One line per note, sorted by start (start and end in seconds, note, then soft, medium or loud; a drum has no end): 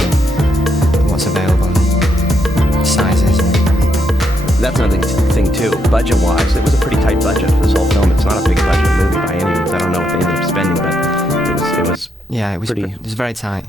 0.00 0.34 C3 medium
0.00 0.35 A#3 medium
0.00 0.36 D4 medium
0.00 0.35 E4 medium
0.00 0.36 E4 medium
0.00 0.35 C5 medium
0.00 0.37 D5 medium
0.00 0.35 A#5 medium
0.00 snare medium
0.00 shaker medium
0.12 kick medium
0.12 open hi-hat medium
0.12 low conga medium
0.12 shaker loud
0.27 shaker medium
0.38 0.79 D2 loud
0.38 2.53 D3 medium
0.38 4.72 F3 medium
0.38 2.53 A3 medium
0.38 2.54 E4 medium
0.38 2.55 F4 medium
0.38 4.72 D5 medium
0.38 4.72 C6 loud
0.38 kick loud
0.38 low conga medium
0.38 shaker medium
0.43 2.55 C5 medium
0.54 shaker medium
0.66 cross-stick loud
0.66 open hi-hat soft
0.66 shaker medium
0.82 1.18 D2 loud
0.82 low bongo medium
0.82 shaker medium
0.94 kick loud
0.94 high bongo medium
0.94 shaker medium
1.08 shaker medium
1.21 open hi-hat medium
1.21 high bongo medium
1.21 shaker medium
1.36 cross-stick loud
1.36 shaker medium
1.48 kick loud
1.48 low bongo medium
1.48 low conga medium
1.48 shaker medium
1.63 shaker medium
1.75 2.01 C2 loud
1.75 open hi-hat medium
1.75 low bongo medium
1.75 shaker loud
1.91 shaker medium
2.03 2.28 D2 medium
2.03 kick loud
2.03 clap medium
2.03 high bongo medium
2.03 shaker medium
2.18 shaker medium
2.30 2.56 C2 loud
2.30 kick medium
2.30 open hi-hat medium
2.30 low conga medium
2.30 shaker loud
2.45 cross-stick loud
2.45 shaker medium
2.56 3.24 D2 loud
2.56 4.71 D3 medium
2.56 4.72 A3 medium
2.56 4.72 E4 medium
2.56 kick loud
2.56 low conga medium
2.56 shaker medium
2.60 4.73 F4 medium
2.60 4.74 C5 medium
2.72 shaker medium
2.85 open hi-hat medium
2.85 shaker medium
2.99 cross-stick loud
2.99 low bongo medium
2.99 shaker medium
3.12 kick loud
3.12 high bongo medium
3.12 shaker medium
3.27 3.52 D2 medium
3.27 shaker medium
3.39 cross-stick loud
3.39 open hi-hat medium
3.39 high bongo medium
3.39 shaker medium
3.54 3.66 D2 medium
3.54 snare medium
3.54 shaker medium
3.66 3.81 C2 loud
3.66 kick loud
3.66 low bongo medium
3.66 low conga medium
3.66 shaker medium
3.81 4.07 D2 medium
3.81 shaker medium
3.94 open hi-hat medium
3.94 low bongo medium
3.94 shaker loud
4.09 4.20 C2 medium
4.09 cross-stick loud
4.09 shaker soft
4.21 kick loud
4.21 clap medium
4.21 high bongo medium
4.21 shaker medium
4.37 shaker medium
4.48 kick medium
4.48 open hi-hat medium
4.48 low conga medium
4.48 shaker loud
4.63 shaker medium
4.74 5.15 C2 loud
4.74 6.89 C3 medium
4.74 6.90 A#3 medium
4.74 6.90 D4 medium
4.74 9.08 E4 medium
4.74 6.91 E4 medium
4.74 9.08 C5 medium
4.74 9.08 G5 loud
4.74 kick loud
4.74 low conga medium
4.74 shaker medium
4.79 6.92 C5 medium
4.91 shaker medium
5.03 cross-stick loud
5.03 open hi-hat medium
5.03 shaker medium
5.18 5.55 C2 loud
5.18 low bongo medium
5.18 shaker medium
5.30 kick loud
5.30 high bongo medium
5.30 shaker medium
5.45 shaker medium
5.58 open hi-hat medium
5.58 high bongo medium
5.58 shaker medium
5.72 cross-stick loud
5.72 shaker medium
5.84 kick loud
5.84 low bongo medium
5.84 low conga medium
5.84 shaker medium
5.99 shaker medium
6.12 6.37 A#1 loud
6.12 open hi-hat medium
6.12 low bongo medium
6.12 shaker loud
6.27 shaker medium
6.39 6.68 C2 loud
6.39 kick loud
6.39 clap medium
6.39 high bongo medium
6.39 shaker medium
6.55 shaker medium
6.66 6.92 A#1 loud
6.66 kick medium
6.66 open hi-hat medium
6.66 low conga medium
6.66 shaker medium
6.82 cross-stick loud
6.82 shaker medium
6.92 7.60 C2 loud
6.92 9.07 C3 medium
6.92 9.08 A#3 medium
6.92 9.08 D4 medium
6.92 kick loud
6.92 low conga medium
6.92 shaker medium
6.96 9.09 E4 medium
6.96 9.10 A4 medium
7.09 shaker medium
7.21 open hi-hat medium
7.21 shaker medium
7.36 cross-stick medium
7.36 low bongo medium
7.36 shaker medium
7.48 kick loud
7.48 high bongo medium
7.48 shaker medium
7.63 7.89 C2 medium
7.63 shaker medium
7.76 cross-stick medium
7.76 open hi-hat medium
7.76 high bongo medium
7.76 shaker medium
7.91 8.02 C2 medium
7.91 snare medium
7.91 shaker medium
8.03 8.17 A#1 loud
8.03 kick loud
8.03 low bongo medium
8.03 low conga medium
8.03 shaker medium
8.18 8.30 C2 loud
8.18 shaker medium
8.30 open hi-hat medium
8.30 low bongo medium
8.30 shaker medium
8.46 8.57 A#1 medium
8.46 cross-stick loud
8.46 shaker medium
8.58 8.72 C2 medium
8.58 9.09 G4 loud
8.58 kick loud
8.58 clap medium
8.58 high bongo medium
8.58 shaker medium
8.73 8.84 D2 loud
8.73 snare medium
8.73 shaker medium
8.85 kick medium
8.85 open hi-hat medium
8.85 low conga medium
8.85 shaker loud
9.00 9.11 C2 medium
9.00 shaker medium
9.10 11.25 D3 medium
9.10 11.95 F3 medium
9.10 11.26 A3 medium
9.10 11.95 C4 medium
9.10 11.27 E4 medium
9.10 11.95 D5 medium
9.10 low conga medium
9.10 shaker medium
9.14 9.26 F4 medium
9.14 11.27 F4 medium
9.14 11.28 C5 medium
9.27 shaker soft
9.40 9.70 A4 medium
9.40 shaker medium
9.55 low bongo medium
9.55 shaker medium
9.66 9.95 F4 medium
9.66 high bongo medium
9.66 shaker medium
9.82 shaker medium
9.94 10.20 F4 medium
9.94 high bongo medium
9.94 shaker medium
10.09 shaker soft
10.21 10.52 F4 medium
10.21 low bongo medium
10.21 low conga medium
10.21 shaker medium
10.36 shaker soft
10.49 10.79 D4 medium
10.49 low bongo medium
10.49 shaker medium
10.63 high bongo medium
10.63 shaker soft
10.76 11.34 G4 medium
10.76 high bongo medium
10.76 shaker medium
10.92 shaker soft
11.03 low conga medium
11.03 shaker medium
11.18 shaker medium
11.28 11.95 D3 medium
11.28 11.95 A3 medium
11.28 11.95 E4 medium
11.28 11.95 F4 medium
11.28 low conga medium
11.28 shaker medium
11.32 11.59 F4 medium
11.32 11.95 D5 medium
11.45 shaker soft
11.58 11.88 A4 medium
11.58 shaker medium
11.73 low bongo medium
11.73 shaker medium
11.84 11.95 F4 medium
11.84 high bongo medium
11.84 shaker medium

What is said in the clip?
and what's available and sizes and That's another thing, too. Budget wise, it was a pretty tight budget for this whole film. It's not a big budget movie by any means. I don't know what they ended up spending, but it was it was yeah, it was Pretty- pre- it was very tight.